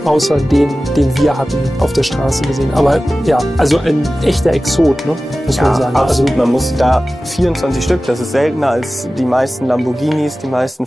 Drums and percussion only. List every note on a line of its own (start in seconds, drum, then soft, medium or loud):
0.05 shaker soft
0.19 high conga medium
0.19 shaker medium
0.36 low conga medium
0.36 shaker soft
0.52 kick loud
0.52 shaker medium
0.69 high conga medium
0.69 shaker soft
0.85 shaker medium
1.00 kick loud
1.00 shaker medium
1.15 finger snap medium
1.15 high conga medium
1.15 claves medium
1.15 shaker medium
1.34 shaker soft
1.50 shaker medium
1.64 high conga medium
1.64 low conga medium
1.64 shaker soft
1.79 kick loud
1.79 shaker medium
1.97 shaker soft
2.11 high conga medium
2.11 low conga medium
2.11 shaker medium
2.27 kick medium
2.27 shaker soft
2.44 finger snap medium
2.44 shaker medium
2.60 shaker soft
2.76 high conga medium
2.76 low conga medium
2.76 shaker medium
2.92 shaker soft
3.07 kick loud
3.07 shaker medium
3.24 high conga medium
3.24 shaker soft
3.39 shaker medium
3.55 kick loud
3.55 shaker soft
3.71 finger snap loud
3.71 high conga medium
3.71 claves medium
3.71 shaker medium
3.88 shaker soft
4.04 shaker medium
4.18 high conga medium
4.18 low conga medium
4.18 shaker soft
4.35 kick loud
4.35 shaker medium
4.53 shaker soft
4.67 high conga medium
4.67 claves medium
4.67 shaker medium
4.83 kick medium
4.83 shaker soft
4.99 finger snap medium
4.99 shaker medium
5.17 shaker soft
5.30 high conga medium
5.30 shaker medium
5.47 low conga medium
5.47 shaker soft
5.63 kick loud
5.63 shaker medium
5.79 high conga medium
5.79 shaker soft
5.96 claves medium
5.96 shaker medium
6.11 kick loud
6.11 shaker medium
6.27 finger snap loud
6.27 high conga medium
6.27 claves medium
6.27 shaker medium
6.45 shaker soft
6.60 shaker medium
6.74 high conga medium
6.74 low conga medium
6.74 shaker medium
6.91 kick medium
6.91 shaker medium
7.07 claves medium
7.07 shaker soft
7.22 high conga medium
7.22 low conga medium
7.22 shaker medium
7.39 kick medium
7.39 shaker soft
7.55 finger snap medium
7.55 shaker soft
7.71 cross-stick medium
7.71 shaker soft
7.86 kick medium
7.86 cross-stick medium
7.86 high conga medium
7.86 low conga medium
7.86 shaker medium
8.03 cross-stick medium
8.03 shaker soft
8.20 shaker medium
8.36 shaker soft
8.52 shaker medium
8.67 shaker soft
8.83 finger snap medium
8.83 claves medium
8.83 shaker soft
8.99 shaker soft
9.16 shaker medium
9.32 shaker soft
9.48 shaker soft
9.64 shaker soft
9.79 claves medium
9.79 shaker medium
9.95 shaker soft
10.12 finger snap medium
10.12 shaker soft
10.28 shaker soft
10.44 shaker medium
10.60 shaker soft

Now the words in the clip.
außer den, den wir hatten, auf der Straße gesehen. Aber ja, also ein echter Exot, ne? muss ja, man sagen. Also absolut. Also, man muss da 24 Stück, das ist seltener als die meisten Lamborghinis, die meisten